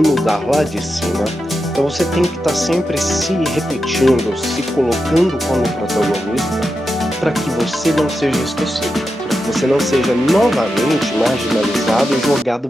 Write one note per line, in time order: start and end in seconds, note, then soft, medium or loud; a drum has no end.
0.00 12.42 E2 medium
0.00 12.42 E3 medium
0.00 0.78 G4 medium
0.00 5.61 G4 medium
0.00 12.42 D5 medium
0.00 12.42 F#5 medium
0.04 0.14 G3 loud
0.04 0.14 B3 medium
0.04 0.12 D4 medium
0.04 0.14 D4 medium
0.04 0.14 E4 medium
0.04 0.14 G4 loud
0.04 closed hi-hat medium
0.04 open hi-hat loud
0.04 shaker loud
0.17 0.24 E3 medium
0.17 0.27 G3 medium
0.17 0.27 B3 medium
0.17 0.27 D4 medium
0.17 0.27 E4 medium
0.17 0.27 A4 medium
0.17 high woodblock medium
0.17 shaker medium
0.28 0.36 E3 medium
0.28 0.38 G3 medium
0.28 0.38 B3 medium
0.28 0.38 D4 medium
0.28 0.38 E4 medium
0.28 0.38 G4 medium
0.28 kick loud
0.28 snare loud
0.28 closed hi-hat medium
0.28 shaker soft
0.42 0.48 F#4 medium
0.53 0.61 E3 medium
0.53 0.63 G3 medium
0.53 0.63 B3 medium
0.53 0.63 D4 medium
0.53 0.63 E4 medium
0.53 0.63 G4 loud
0.53 closed hi-hat medium
0.53 open hi-hat loud
0.53 shaker medium
0.66 0.73 E3 medium
0.66 kick medium
0.66 closed hi-hat soft
0.66 shaker medium
0.76 0.85 E3 medium
0.76 0.87 G3 medium
0.76 0.87 B3 medium
0.76 0.87 D4 medium
0.76 0.87 E4 medium
0.76 0.87 G4 medium
0.76 kick loud
0.76 closed hi-hat medium
0.76 shaker soft
1.01 1.10 E3 medium
1.01 1.11 G3 medium
1.01 1.11 B3 medium
1.01 1.11 D4 medium
1.01 1.11 E4 medium
1.01 1.11 G4 loud
1.01 snare medium
1.01 closed hi-hat medium
1.01 open hi-hat loud
1.01 shaker medium
1.14 1.25 G3 loud
1.14 1.25 B3 medium
1.14 1.25 D4 medium
1.14 1.25 E4 medium
1.14 1.25 G4 loud
1.14 shaker medium
1.26 1.34 E3 medium
1.26 1.41 G3 medium
1.26 1.41 B3 medium
1.26 1.41 D4 medium
1.26 1.41 E4 medium
1.26 1.41 G4 medium
1.26 kick loud
1.26 snare loud
1.26 closed hi-hat medium
1.26 shaker soft
1.39 1.46 E4 medium
1.50 1.58 E3 medium
1.50 1.72 G3 medium
1.50 1.72 B3 medium
1.50 1.72 D4 medium
1.50 1.72 E4 medium
1.50 1.72 G4 medium
1.50 closed hi-hat medium
1.50 open hi-hat loud
1.50 shaker loud
1.63 1.70 E3 medium
1.63 shaker medium
1.75 1.84 G3 medium
1.75 1.84 B3 medium
1.75 1.84 D4 medium
1.75 1.84 E4 medium
1.75 1.84 G4 medium
1.75 1.83 G4 loud
1.75 kick loud
1.75 closed hi-hat medium
1.75 shaker soft
1.88 1.95 B3 medium
1.99 2.09 G3 loud
1.99 2.09 B3 medium
1.99 2.07 B3 medium
1.99 2.09 D4 medium
1.99 2.09 E4 medium
1.99 2.09 G4 loud
1.99 2.50 B4 loud
1.99 closed hi-hat medium
1.99 open hi-hat loud
1.99 shaker medium
2.11 2.22 G3 medium
2.11 2.22 B3 medium
2.11 2.22 D4 medium
2.11 2.19 E4 loud
2.11 2.22 E4 medium
2.11 2.22 A4 loud
2.11 snare soft
2.11 shaker medium
2.23 2.33 G3 medium
2.23 2.33 B3 medium
2.23 2.32 B3 medium
2.23 2.33 D4 medium
2.23 2.33 E4 medium
2.23 2.33 G4 medium
2.23 kick loud
2.23 snare loud
2.23 closed hi-hat medium
2.23 shaker soft
2.37 2.44 B3 medium
2.48 2.58 G3 medium
2.48 2.58 B3 medium
2.48 2.58 D4 medium
2.48 2.58 E4 medium
2.48 2.56 G4 medium
2.48 2.58 G4 loud
2.48 2.72 D5 loud
2.48 closed hi-hat medium
2.48 open hi-hat loud
2.48 shaker medium
2.61 2.68 B3 medium
2.61 shaker medium
2.72 2.82 G3 medium
2.72 2.82 B3 medium
2.72 2.82 D4 medium
2.72 2.82 E4 medium
2.72 2.82 G4 medium
2.72 3.23 D5 loud
2.72 kick loud
2.72 closed hi-hat medium
2.72 shaker soft
2.85 2.92 B3 medium
2.85 closed hi-hat soft
2.97 3.06 G3 medium
2.97 3.06 B3 medium
2.97 3.06 D4 medium
2.97 3.06 E4 medium
2.97 3.06 G4 loud
2.97 3.05 B4 medium
2.97 closed hi-hat medium
2.97 open hi-hat loud
2.97 shaker loud
3.10 3.20 G3 loud
3.10 3.20 B3 medium
3.10 3.17 B3 medium
3.10 3.20 D4 medium
3.10 3.20 E4 medium
3.10 3.20 G4 loud
3.10 shaker soft
3.21 3.36 G3 medium
3.21 3.36 B3 medium
3.21 3.36 D4 medium
3.21 3.36 E4 medium
3.21 3.36 G4 medium
3.21 3.29 B4 medium
3.21 3.72 E5 loud
3.21 kick loud
3.21 snare loud
3.21 closed hi-hat medium
3.21 shaker soft
3.34 3.41 B3 medium
3.45 3.67 G3 medium
3.45 3.67 B3 medium
3.45 3.54 B3 medium
3.45 3.67 D4 medium
3.45 3.67 E4 medium
3.45 3.67 G4 medium
3.45 closed hi-hat medium
3.45 open hi-hat loud
3.45 high woodblock medium
3.45 shaker loud
3.58 shaker medium
3.70 3.80 G3 medium
3.70 3.80 B3 medium
3.70 3.78 B3 medium
3.70 3.80 D4 medium
3.70 3.80 E4 medium
3.70 3.80 G4 medium
3.70 4.68 G4 loud
3.70 kick loud
3.70 closed hi-hat loud
3.70 shaker soft
3.83 3.90 B3 medium
3.83 closed hi-hat soft
3.83 high woodblock medium
3.94 4.04 G3 loud
3.94 4.04 B3 medium
3.94 4.04 D4 medium
3.94 4.04 E4 medium
3.94 4.02 F#4 medium
3.94 4.04 G4 loud
3.94 closed hi-hat medium
3.94 open hi-hat loud
3.94 shaker medium
4.07 4.17 G3 medium
4.07 4.14 B3 medium
4.07 4.17 B3 medium
4.07 4.17 D4 medium
4.07 4.17 E4 medium
4.07 4.17 A4 medium
4.07 high woodblock medium
4.07 shaker medium
4.18 4.28 G3 medium
4.18 4.27 B3 medium
4.18 4.28 B3 medium
4.18 4.28 D4 medium
4.18 4.28 E4 medium
4.18 4.28 G4 medium
4.18 kick loud
4.18 snare loud
4.18 closed hi-hat medium
4.18 shaker soft
4.32 4.39 A4 medium
4.43 4.53 G3 medium
4.43 4.51 B3 medium
4.43 4.53 B3 medium
4.43 4.53 D4 medium
4.43 4.53 E4 medium
4.43 4.53 G4 loud
4.43 snare medium
4.43 closed hi-hat medium
4.43 open hi-hat loud
4.43 shaker medium
4.50 snare medium
4.50 closed hi-hat medium
4.56 4.63 B3 medium
4.56 kick medium
4.56 snare loud
4.56 closed hi-hat medium
4.56 shaker soft
4.62 snare medium
4.62 closed hi-hat medium
4.68 4.77 G3 medium
4.68 4.75 B3 medium
4.68 4.77 B3 medium
4.68 4.77 D4 medium
4.68 4.77 E4 medium
4.68 4.77 G4 medium
4.68 kick loud
4.68 closed hi-hat medium
4.68 shaker soft
4.92 5.02 G3 medium
4.92 5.00 B3 medium
4.92 5.02 B3 medium
4.92 5.02 D4 medium
4.92 5.02 E4 medium
4.92 5.02 G4 loud
4.92 5.18 E5 loud
4.92 snare medium
4.92 closed hi-hat medium
4.92 open hi-hat loud
4.92 shaker medium
5.05 5.15 G3 loud
5.05 5.15 B3 medium
5.05 5.15 D4 medium
5.05 5.15 E4 medium
5.05 5.15 G4 loud
5.05 shaker medium
5.16 5.31 G3 medium
5.16 5.24 B3 medium
5.16 5.31 B3 medium
5.16 5.31 D4 medium
5.16 5.31 E4 medium
5.16 5.31 G4 medium
5.16 5.67 D5 loud
5.16 kick loud
5.16 snare loud
5.16 closed hi-hat medium
5.16 shaker soft
5.29 5.36 D5 medium
5.41 5.63 G3 medium
5.41 5.63 B3 medium
5.41 5.49 B3 medium
5.41 5.63 D4 medium
5.41 5.63 E4 medium
5.41 5.63 G4 medium
5.41 closed hi-hat medium
5.41 open hi-hat loud
5.41 shaker loud
5.53 5.61 B3 medium
5.53 shaker medium
5.65 5.75 F#3 medium
5.65 5.75 A3 medium
5.65 5.75 D4 medium
5.65 5.73 F#4 loud
5.65 5.75 F#4 medium
5.65 9.52 A4 medium
5.65 5.75 A4 medium
5.65 6.40 F#5 loud
5.65 kick loud
5.65 snare soft
5.65 closed hi-hat medium
5.65 riser medium
5.65 shaker soft
5.78 5.85 A3 medium
5.89 5.99 F#3 loud
5.89 5.97 A3 medium
5.89 5.99 A3 medium
5.89 5.99 D4 medium
5.89 5.99 F#4 medium
5.89 5.99 A4 loud
5.89 closed hi-hat medium
5.89 open hi-hat loud
5.89 shaker loud
6.03 6.12 F#3 medium
6.03 6.12 A3 medium
6.03 6.09 D4 loud
6.03 6.12 D4 medium
6.03 6.12 F#4 medium
6.03 6.12 B4 medium
6.03 snare soft
6.03 shaker soft
6.14 6.23 F#3 medium
6.14 6.22 A3 medium
6.14 6.24 A3 medium
6.14 6.24 D4 medium
6.14 6.23 F#4 medium
6.14 6.23 A4 medium
6.14 kick loud
6.14 snare loud
6.14 closed hi-hat medium
6.14 shaker soft
6.27 6.34 A3 medium
6.38 6.48 F#3 medium
6.38 6.48 A3 medium
6.38 6.48 D4 medium
6.38 6.46 F#4 medium
6.38 6.48 F#4 medium
6.38 6.48 A4 loud
6.38 6.64 E5 loud
6.38 snare medium
6.38 closed hi-hat medium
6.38 open hi-hat loud
6.38 shaker medium
6.51 6.58 A3 medium
6.51 shaker medium
6.63 6.72 F#3 medium
6.63 6.72 A3 medium
6.63 6.72 D4 medium
6.63 6.72 F#4 medium
6.63 6.72 A4 medium
6.63 6.89 D5 loud
6.63 kick loud
6.63 snare medium
6.63 closed hi-hat medium
6.63 shaker soft
6.76 6.83 A3 medium
6.76 closed hi-hat soft
6.87 6.97 F#3 medium
6.87 6.97 A3 medium
6.87 6.97 D4 medium
6.87 6.97 F#4 medium
6.87 6.95 A4 medium
6.87 6.97 A4 medium
6.87 7.38 F#5 loud
6.87 closed hi-hat medium
6.87 open hi-hat loud
6.87 shaker medium
7.00 7.10 F#3 loud
7.00 7.07 A3 medium
7.00 7.10 A3 medium
7.00 7.10 D4 medium
7.00 7.10 F#4 medium
7.00 7.10 A4 loud
7.00 shaker soft
7.11 7.26 F#3 medium
7.11 7.26 A3 medium
7.11 7.26 D4 medium
7.11 7.26 F#4 medium
7.11 7.26 A4 medium
7.11 7.19 B4 loud
7.11 kick loud
7.11 snare loud
7.11 closed hi-hat loud
7.11 shaker soft
7.25 7.31 A3 medium
7.36 7.58 F#3 medium
7.36 7.58 A3 medium
7.36 7.44 A3 medium
7.36 7.58 D4 medium
7.36 7.58 F#4 medium
7.36 7.58 A4 medium
7.36 7.62 E5 loud
7.36 snare medium
7.36 closed hi-hat medium
7.36 open hi-hat loud
7.36 high woodblock medium
7.36 shaker medium
7.49 shaker soft
7.60 7.70 F#3 medium
7.60 7.70 A3 medium
7.60 7.68 A3 medium
7.60 7.70 D4 medium
7.60 7.70 F#4 medium
7.60 7.70 A4 medium
7.60 7.84 D5 loud
7.60 kick loud
7.60 snare medium
7.60 closed hi-hat medium
7.60 shaker soft
7.73 7.80 A3 medium
7.73 closed hi-hat soft
7.73 high woodblock medium
7.85 7.94 F#3 loud
7.85 7.94 A3 medium
7.85 7.94 D4 medium
7.85 7.93 E4 medium
7.85 7.94 F#4 medium
7.85 7.94 A4 loud
7.85 9.27 D5 loud
7.85 closed hi-hat medium
7.85 open hi-hat loud
7.85 shaker medium
7.98 8.08 F#3 medium
7.98 8.08 A3 medium
7.98 8.05 A3 medium
7.98 8.08 D4 medium
7.98 8.08 F#4 medium
7.98 8.08 B4 loud
7.98 high woodblock medium
7.98 shaker medium
8.09 8.19 F#3 medium
8.09 8.19 A3 medium
8.09 8.17 A3 medium
8.09 8.19 D4 medium
8.09 8.19 F#4 medium
8.09 8.19 A4 medium
8.09 kick loud
8.09 snare loud
8.09 closed hi-hat medium
8.09 shaker soft
8.22 8.29 F#4 medium
8.34 8.43 F#3 medium
8.34 8.41 A3 medium
8.34 8.43 A3 medium
8.34 8.43 D4 medium
8.34 8.43 F#4 medium
8.34 8.43 A4 loud
8.34 snare medium
8.34 closed hi-hat medium
8.34 open hi-hat loud
8.34 shaker medium
8.46 8.53 A3 medium
8.46 kick medium
8.46 closed hi-hat soft
8.46 shaker medium
8.58 8.67 F#3 medium
8.58 8.66 A3 medium
8.58 8.67 A3 medium
8.58 8.67 D4 medium
8.58 8.67 F#4 medium
8.58 8.67 A4 medium
8.58 kick loud
8.58 snare medium
8.58 closed hi-hat medium
8.58 shaker soft
8.81 8.92 F#3 medium
8.81 8.90 A3 medium
8.81 8.92 A3 medium
8.81 8.92 D4 medium
8.81 8.92 F#4 medium
8.81 8.92 A4 loud
8.81 snare medium
8.81 closed hi-hat medium
8.81 open hi-hat loud
8.81 shaker medium
8.95 9.05 F#3 loud
8.95 9.05 A3 medium
8.95 9.05 D4 medium
8.95 9.05 F#4 medium
8.95 9.05 A4 loud
8.95 snare medium
8.95 shaker medium
9.06 9.22 F#3 medium
9.06 9.22 A3 medium
9.06 9.14 A3 medium
9.06 9.22 D4 medium
9.06 9.22 F#4 medium
9.06 9.22 A4 medium
9.06 kick loud
9.06 snare loud
9.06 closed hi-hat medium
9.06 shaker soft
9.20 9.27 F#4 medium
9.31 9.53 F#3 medium
9.31 9.39 A3 medium
9.31 9.53 A3 medium
9.31 9.53 D4 medium
9.31 9.53 F#4 medium
9.31 9.53 A4 medium
9.31 snare medium
9.31 closed hi-hat medium
9.31 open hi-hat loud
9.31 shaker medium
9.44 9.51 A3 medium
9.44 shaker medium
9.55 9.65 F#3 medium
9.55 9.65 A3 medium
9.55 9.65 D4 medium
9.55 9.65 F#4 medium
9.55 12.42 A4 medium
9.55 9.63 A4 loud
9.55 9.65 A4 medium
9.55 kick loud
9.55 snare medium
9.55 closed hi-hat medium
9.55 shaker soft
9.69 9.75 D4 medium
9.79 9.89 F#3 loud
9.79 9.89 A3 medium
9.79 9.88 D4 medium
9.79 9.89 D4 medium
9.79 9.89 F#4 medium
9.79 9.89 A4 loud
9.79 10.30 C5 loud
9.79 snare medium
9.79 closed hi-hat medium
9.79 open hi-hat loud
9.79 shaker loud
9.93 10.03 F#3 medium
9.93 10.03 A3 medium
9.93 10.03 D4 medium
9.93 10.00 F#4 medium
9.93 10.03 F#4 medium
9.93 10.03 B4 loud
9.93 snare soft
9.93 shaker soft
10.04 10.14 F#3 medium
10.04 10.14 A3 medium
10.04 10.14 D4 medium
10.04 10.12 D4 medium
10.04 10.14 F#4 medium
10.04 10.14 A4 medium
10.04 kick loud
10.04 snare medium
10.04 snare loud
10.04 closed hi-hat medium
10.04 shaker soft
10.17 10.24 D4 medium
10.28 10.38 F#3 medium
10.28 10.38 A3 medium
10.28 10.38 D4 medium
10.28 10.38 F#4 medium
10.28 10.36 A4 medium
10.28 10.38 A4 loud
10.28 10.55 D5 loud
10.28 snare medium
10.28 closed hi-hat medium
10.28 open hi-hat loud
10.28 shaker medium
10.42 10.48 D4 medium
10.42 shaker medium
10.53 10.62 F#3 medium
10.53 10.62 A3 medium
10.53 10.62 D4 medium
10.53 10.62 F#4 medium
10.53 10.62 A4 medium
10.53 11.28 E5 loud
10.53 kick loud
10.53 snare medium
10.53 closed hi-hat medium
10.53 shaker soft
10.66 10.73 D4 medium
10.66 closed hi-hat soft
10.77 10.87 F#3 medium
10.77 10.87 A3 medium
10.77 10.87 D4 medium
10.77 10.87 F#4 medium
10.77 10.87 A4 loud
10.77 10.85 C5 medium
10.77 snare medium
10.77 closed hi-hat medium
10.77 open hi-hat loud
10.77 shaker medium
10.90 11.00 F#3 loud
10.90 11.00 A3 medium
10.90 11.00 D4 medium
10.90 10.97 D4 medium
10.90 11.00 F#4 medium
10.90 11.00 A4 loud
10.90 shaker soft
11.02 11.17 F#3 medium
11.02 11.17 A3 medium
11.02 11.17 D4 medium
11.02 11.17 F#4 medium
11.02 11.17 A4 medium
11.02 11.10 D5 medium
11.02 kick loud
11.02 snare loud
11.02 snare medium
11.02 closed hi-hat medium
11.02 shaker soft
11.15 11.22 D4 medium
11.26 11.48 F#3 medium
11.26 11.48 A3 medium
11.26 11.34 D4 medium
11.26 11.48 D4 medium
11.26 11.48 F#4 medium
11.26 11.48 A4 loud
11.26 12.42 D5 loud
11.26 snare medium
11.26 snare loud
11.26 closed hi-hat medium
11.26 open hi-hat loud
11.26 high woodblock medium
11.26 shaker medium
11.39 shaker medium
11.51 11.60 F#3 medium
11.51 11.60 A3 medium
11.51 11.60 D4 medium
11.51 11.58 D4 medium
11.51 11.60 F#4 medium
11.51 11.60 A4 medium
11.51 kick loud
11.51 snare medium
11.51 closed hi-hat medium
11.51 shaker soft
11.63 11.70 D4 medium
11.63 snare medium
11.63 snare loud
11.63 closed hi-hat medium
11.63 high woodblock medium
11.75 11.84 F#3 loud
11.75 11.84 A3 medium
11.75 11.84 D4 medium
11.75 11.83 F#4 medium
11.75 11.84 F#4 medium
11.75 11.84 A4 loud
11.75 snare loud
11.75 open hi-hat loud
11.75 shaker loud
11.88 11.98 F#3 medium
11.88 11.98 A3 medium
11.88 11.98 D4 medium
11.88 11.95 D4 medium
11.88 11.98 F#4 medium
11.88 11.98 B4 medium
11.88 snare medium
11.88 closed hi-hat medium
11.88 high woodblock medium
11.88 shaker medium
11.99 12.09 F#3 medium
11.99 12.09 A3 medium
11.99 12.07 D4 medium
11.99 12.09 D4 medium
11.99 12.09 F#4 medium
11.99 12.09 A4 medium
11.99 kick loud
11.99 snare loud
11.99 closed hi-hat medium
11.99 shaker soft
12.12 12.19 B4 loud
12.12 snare medium
12.24 12.33 F#3 medium
12.24 12.33 A3 medium
12.24 12.33 D4 medium
12.24 12.32 D4 medium
12.24 12.33 F#4 medium
12.24 12.33 A4 loud
12.24 snare loud
12.24 closed hi-hat medium
12.24 open hi-hat loud
12.24 high woodblock medium
12.24 shaker medium
12.37 12.42 D4 medium
12.37 kick medium
12.37 snare medium
12.37 shaker medium